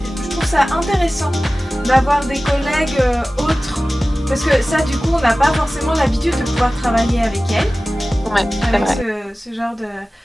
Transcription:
Already playing: F1 F3 G#3 C4 D#4 F4 G4 G5 D#6
0.05 closed hi-hat, shekere
0.17 snare, closed hi-hat, open hi-hat
0.31 F1, closed hi-hat, shekere
0.42 kick, snare, clap, closed hi-hat, shekere
0.56 F3 G#3 C4 D#4 G#4, snare, shekere
0.68 F1, closed hi-hat, open hi-hat
0.82 snare, closed hi-hat, shekere
0.94 F1 F6, kick, closed hi-hat, shekere
1.08 F1, closed hi-hat, shekere
1.19 F2, closed hi-hat, open hi-hat
1.33 F3 G#3 C4 D#4 G4, closed hi-hat, shekere
1.45 kick, snare, clap, closed hi-hat, shekere
1.59 closed hi-hat, shekere
1.70 F1 F3 G#3 C4 D#4 G#4, closed hi-hat, open hi-hat
1.85 closed hi-hat, shekere
1.96 F3 G#3 C4 D#4 G4, kick, closed hi-hat, shekere
2.10 closed hi-hat, shekere
2.22 closed hi-hat, open hi-hat
2.35 F1, closed hi-hat, shekere
2.47 kick, snare, clap, closed hi-hat, shekere
2.61 F3 G#3 C4 D#4 G#4, snare, shekere
2.73 F1, closed hi-hat, open hi-hat
2.87 closed hi-hat, shekere
2.99 C2 A#4 C6 D6 D#6, kick, closed hi-hat, shekere
3.13 C2, closed hi-hat, shekere
3.24 G1, closed hi-hat, open hi-hat
3.38 C3 D#3 G3 A#3 D4, closed hi-hat, shekere
3.50 kick, snare, clap, closed hi-hat, shekere
3.64 closed hi-hat, shekere
3.75 C2 C3 D#3 G3 A#3 D#4, closed hi-hat, open hi-hat
3.90 closed hi-hat, shekere
4.01 C3 D#3 G3 A#3 D4, kick, closed hi-hat, shekere
4.16 closed hi-hat, shekere
4.27 snare, closed hi-hat, open hi-hat
4.41 C2, closed hi-hat, shekere
4.52 kick, snare, clap, closed hi-hat, shekere
4.66 C3 D#3 G3 A#3 D#4, snare, shekere
4.78 C2, closed hi-hat, open hi-hat
4.92 snare, closed hi-hat, shekere
5.04 C2, kick, closed hi-hat, shekere
5.18 C2, closed hi-hat, shekere
5.29 G1, closed hi-hat, open hi-hat
5.43 C3 D#3 G3 A#3 D4, closed hi-hat, shekere
5.55 kick, snare, clap, closed hi-hat, shekere
5.69 closed hi-hat, shekere
5.81 C2 C3 D#3 G3 A#3 D#4, closed hi-hat, open hi-hat
5.95 closed hi-hat, shekere
6.06 C3 D#3 G3 A#3 D4, kick, closed hi-hat, shekere
6.20 closed hi-hat, shekere
6.32 C3 D#3 G3 A#3 C4, clap, closed hi-hat, open hi-hat
6.46 C2 C3 D#3 G3 A#3 D#4, closed hi-hat, shekere
6.57 kick, snare, clap, closed hi-hat, shekere
6.72 G1, snare, shekere
6.83 F3 G#3 C4 D#4 G4, closed hi-hat, open hi-hat
6.97 C2, closed hi-hat, shekere
7.09 F1 G#3 F5 G5, kick, closed hi-hat, shekere
7.23 F1, closed hi-hat, shekere
7.35 F2, closed hi-hat, open hi-hat
7.48 F3 G#3 C4 D#4 G4, closed hi-hat, shekere
7.60 kick, snare, clap, closed hi-hat, shekere
7.74 closed hi-hat, shekere
7.86 F1 F3 G#3 C4 D#4 G#4, closed hi-hat, open hi-hat
8.00 closed hi-hat, shekere
8.11 F3 G#3 C4 D#4 G4, kick, closed hi-hat, shekere
8.25 closed hi-hat, shekere
8.37 snare, closed hi-hat, open hi-hat
8.51 F1, closed hi-hat, shekere
8.63 kick, snare, clap, closed hi-hat, shekere
8.76 F3 G#3 C4 D#4 G#4, snare, shekere
8.88 F1, closed hi-hat, open hi-hat

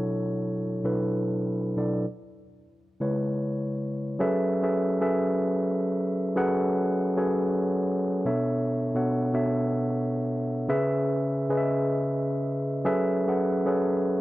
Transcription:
Already playing: B2 F#3 D4 E4 A4 C#5
0.84 B2 F#3 D4 E4 A4 B4
1.76 B2 F#3 D4 E4 A4 D5
3.00 C#3 G#3 E4 B4 C#5
4.19 F#3 C#4 G#4 A4 B4 E5
4.62 F#3 C#4 G#4 A4 B4 E5
5.01 F#3 C#4 G#4 A4 B4 E5
6.36 F#3 C#4 G#4 A4 B4 F#5
7.17 F#3 C#4 G#4 A4 B4 C#5
8.25 B2 B3 D4 A4 C#5 E5
8.95 B2 B3 D4 A4 C#5 F#5
9.33 B2 B3 D4 A4 C#5 E5
10.68 C#3 C#4 G#4 B4 E5
11.49 C#3 C#4 G#4 B4 D#5
11.57 E5
12.85 F#3 C#4 G#4 A4 B4 E5
13.27 F#3 C#4 G#4 A4 B4 F#5
13.66 F#3 C#4 G#4 A4 B4 C#5

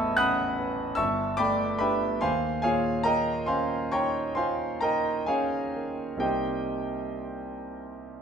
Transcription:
Already playing: A1 E2 A3 B3 C#5 D#5 E5 F#5 G#5 A5 B5 C#6 D#6 E6
0.17 C#4 F#5 B5 D#6 F#6
0.58 B4
0.95 G1 E5 A5 C#6 E6
1.37 A3 D5 G5 B5 D6
1.79 D4 G4 B4 E5 G5 B5
2.21 D#2 C5 F5 G#5 C6
2.62 A#2 G#4 C#5 F5 G#5
3.03 A#3 A#4 D#5 G5 A#5
3.46 C#4 C5 F5 G#5 C6
3.92 D#4 C#5 G5 A#5 C#6
4.35 F4 C5 F5 G#5 C6
4.81 D#4 A#4 D#5 G5 A#5
5.26 C#4 G#4 C#5 F5 G#5
5.75 A#3
6.17 C2 A#3 C4 D#4 G4 D#5 G5
6.21 C5

